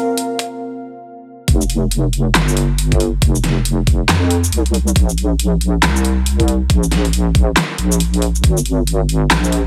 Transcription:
0.00 1.44 C4 medium
0.00 1.44 A#4 medium
0.00 1.45 F5 medium
0.17 closed hi-hat medium
0.39 kick loud
0.39 closed hi-hat soft
1.48 2.34 F1 loud
1.48 kick loud
1.48 closed hi-hat medium
1.61 shaker soft
1.70 closed hi-hat medium
1.91 closed hi-hat medium
2.13 closed hi-hat medium
2.35 3.21 G1 loud
2.35 snare loud
2.35 clap medium
2.35 closed hi-hat medium
2.48 shaker soft
2.57 closed hi-hat medium
2.78 closed hi-hat medium
2.92 kick medium
2.92 closed hi-hat soft
3.00 closed hi-hat medium
3.22 4.08 F1 medium
3.22 kick loud
3.22 closed hi-hat medium
3.35 shaker medium
3.44 snare medium
3.44 closed hi-hat medium
3.65 closed hi-hat medium
3.87 kick loud
3.87 closed hi-hat medium
4.09 4.51 F2 loud
4.09 snare loud
4.09 clap loud
4.09 closed hi-hat medium
4.31 closed hi-hat medium
4.44 shaker medium
4.52 4.94 C2 loud
4.52 closed hi-hat medium
4.66 closed hi-hat soft
4.74 closed hi-hat medium
4.88 shaker medium
4.96 5.81 A#1 loud
4.96 kick loud
4.96 closed hi-hat medium
5.09 shaker medium
5.18 closed hi-hat medium
5.39 closed hi-hat medium
5.61 closed hi-hat medium
5.83 6.68 C2 loud
5.83 snare loud
5.83 clap medium
5.83 closed hi-hat medium
5.96 shaker medium
6.05 closed hi-hat medium
6.26 closed hi-hat medium
6.40 kick medium
6.40 closed hi-hat soft
6.48 closed hi-hat medium
6.70 7.55 A#1 loud
6.70 kick loud
6.70 closed hi-hat medium
6.83 shaker medium
6.91 snare medium
6.91 closed hi-hat medium
7.05 closed hi-hat soft
7.13 closed hi-hat medium
7.35 kick loud
7.35 closed hi-hat soft
7.57 snare loud
7.57 clap medium
7.57 closed hi-hat medium
7.78 8.42 A#1 medium
7.78 closed hi-hat medium
7.92 shaker medium
8.00 closed hi-hat medium
8.14 closed hi-hat soft
8.22 closed hi-hat medium
8.35 shaker medium
8.44 9.29 G#1 loud
8.44 kick loud
8.44 closed hi-hat medium
8.57 shaker medium
8.65 closed hi-hat medium
8.87 closed hi-hat medium
9.09 closed hi-hat medium
9.31 9.66 A#1 loud
9.31 snare loud
9.31 clap medium
9.31 closed hi-hat medium
9.44 shaker medium
9.52 closed hi-hat medium

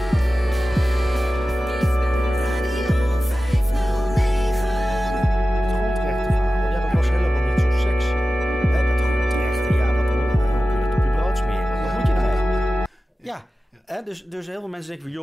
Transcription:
0.00 0.10 F#1 loud
0.13 0.74 B1 loud
0.13 3.50 A3 medium
0.13 3.37 B3 medium
0.13 3.50 D4 medium
0.13 3.37 F#4 medium
0.13 3.37 A4 medium
0.13 3.50 B4 medium
0.13 3.37 C#5 medium
0.13 3.37 D5 medium
0.77 1.79 B1 loud
1.83 2.85 B1 loud
2.89 3.51 B1 loud
3.53 4.15 F#1 loud
3.53 6.90 F#3 medium
3.53 6.90 E4 medium
3.53 12.86 F#4 medium
3.53 6.90 A4 medium
3.53 12.86 A4 medium
3.53 6.91 E5 medium
3.53 6.91 G#5 medium
4.17 5.19 F#1 loud
5.24 6.26 F#1 loud
6.30 6.91 F#1 loud
6.94 7.55 B1 loud
6.94 10.31 A3 medium
6.94 10.31 B3 medium
6.94 10.31 D4 medium
6.94 10.31 B4 medium
6.94 10.31 C#5 medium
6.94 10.31 D5 medium
7.58 8.60 B1 loud
8.64 9.66 B1 loud
9.70 10.32 B1 loud
10.34 10.95 F#1 loud
10.34 12.86 F#3 medium
10.34 12.86 E4 medium
10.34 12.86 A4 medium
10.34 12.86 E5 medium
10.34 12.86 G#5 medium
10.98 12.00 F#1 loud
12.04 12.86 F#1 loud

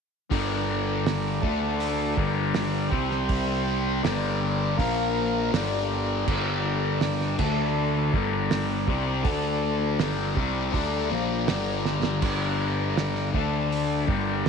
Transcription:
0.30 1.39 G1 medium
0.30 1.41 G2 medium
0.30 1.41 D3 loud
0.30 1.42 G3 medium
0.30 1.42 D4 medium
0.30 1.42 A#4 medium
0.30 1.40 D5 medium
0.30 kick loud
0.30 open hi-hat medium
1.06 snare loud
1.06 open hi-hat medium
1.40 2.14 D2 medium
1.40 2.15 D3 medium
1.40 2.16 D3 medium
1.40 2.16 A3 medium
1.40 2.17 D4 loud
1.40 2.16 A4 medium
1.40 2.14 D5 medium
1.40 kick loud
1.80 open hi-hat medium
2.16 2.88 G1 medium
2.16 2.91 G2 medium
2.16 2.90 D3 medium
2.16 4.75 G3 medium
2.16 2.90 G3 loud
2.16 2.91 D4 medium
2.16 2.90 A#4 medium
2.16 2.90 D5 medium
2.16 kick loud
2.54 snare loud
2.54 open hi-hat medium
2.90 4.00 C2 medium
2.90 4.02 C3 medium
2.90 4.03 G3 loud
2.90 4.03 C4 loud
2.90 4.02 G4 medium
2.90 4.02 C5 medium
2.90 kick loud
3.11 snare soft
3.29 kick loud
3.29 open hi-hat medium
4.03 4.75 G1 medium
4.03 4.77 G2 medium
4.03 4.78 D3 medium
4.03 4.78 G3 medium
4.03 4.77 D4 medium
4.03 7.35 A#4 medium
4.03 4.77 D5 medium
4.03 snare loud
4.03 open hi-hat medium
4.77 5.49 A#1 loud
4.77 5.52 A#2 loud
4.77 5.52 F3 medium
4.77 5.52 A#3 medium
4.77 5.53 A#3 loud
4.77 5.52 F5 medium
4.77 kick loud
4.77 open hi-hat medium
5.52 6.24 G1 medium
5.52 6.26 G2 loud
5.52 6.26 D3 medium
5.52 6.26 G3 loud
5.52 7.37 G3 medium
5.52 7.38 D4 medium
5.52 7.38 D5 medium
5.52 snare loud
5.52 open hi-hat medium
6.27 7.35 G1 medium
6.27 7.38 G2 medium
6.27 7.37 D3 loud
6.27 7.38 G3 medium
6.27 kick loud
6.27 crash medium
7.01 snare loud
7.01 open hi-hat medium
7.21 snare soft
7.38 8.10 D2 medium
7.38 8.12 D3 medium
7.38 8.13 A3 medium
7.38 8.12 A3 loud
7.38 8.13 D4 loud
7.38 8.12 A4 medium
7.38 14.48 D5 medium
7.38 kick loud
7.38 crash medium
8.12 8.84 G1 medium
8.12 8.87 G2 medium
8.12 8.87 D3 loud
8.12 9.24 G3 medium
8.12 8.86 G3 medium
8.12 9.23 D4 medium
8.12 9.24 A#4 medium
8.12 kick loud
8.51 snare loud
8.51 open hi-hat medium
8.87 9.23 C2 medium
8.87 9.23 C3 medium
8.87 9.24 G3 medium
8.87 9.24 C4 loud
8.87 kick loud
9.23 9.96 D2 medium
9.23 9.98 D3 medium
9.23 9.98 A3 loud
9.23 9.99 A3 medium
9.23 9.98 D4 loud
9.23 9.98 A4 medium
9.23 kick loud
9.23 open hi-hat medium
9.98 10.34 G1 medium
9.98 10.35 G2 medium
9.98 10.36 D3 medium
9.98 13.30 G3 medium
9.98 10.35 G3 loud
9.98 13.30 D4 medium
9.98 13.30 A#5 medium
9.98 snare loud
9.98 open hi-hat medium
10.36 10.72 C2 medium
10.36 10.72 C3 medium
10.36 10.72 G3 medium
10.36 10.73 C4 loud
10.36 kick loud
10.72 11.09 D2 medium
10.72 11.09 D3 medium
10.72 11.09 A3 medium
10.72 11.10 D4 loud
10.72 kick medium
10.72 open hi-hat medium
11.10 11.46 A#1 medium
11.10 11.47 A#2 medium
11.10 11.47 F3 loud
11.10 11.47 A#3 medium
11.47 12.19 G1 medium
11.47 12.21 G2 medium
11.47 12.21 D3 medium
11.47 12.22 G3 loud
11.47 snare loud
11.47 open hi-hat medium
11.85 snare medium
12.03 snare medium
12.22 13.30 G1 medium
12.22 13.33 G2 medium
12.22 13.32 D3 medium
12.22 13.34 G3 loud
12.22 kick loud
12.22 open hi-hat medium
12.22 crash medium
12.97 snare loud
12.97 open hi-hat medium
13.15 snare soft
13.34 14.05 D2 medium
13.34 14.06 D3 medium
13.34 14.08 D3 medium
13.34 14.07 A3 loud
13.34 14.09 A3 medium
13.34 14.08 D4 medium
13.34 14.09 A4 medium
13.34 kick loud
13.72 open hi-hat medium
14.07 14.48 G1 medium
14.07 14.48 G2 loud
14.07 14.48 D3 medium
14.07 14.48 G3 medium
14.07 14.48 D4 medium
14.07 14.48 A#4 medium
14.07 kick loud

